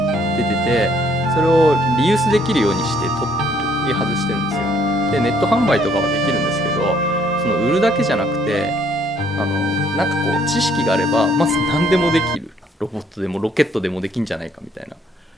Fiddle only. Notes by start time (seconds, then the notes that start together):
0.08 G5
0.14 F5
1.25 A5
2.30 A#5
3.40 G5
4.51 F5
5.67 D5
6.79 C5
8.57 F5
9.17 G5
10.33 A#5
11.50 C6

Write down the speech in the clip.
出ててそれをリユースできるようにして取り外してるんですよ。でネット販売とかはできるんですけどその売るだけじゃなくてあのなんかこう知識があればまず何でもできるロボットでもロケットでもできんじゃないかみたいな。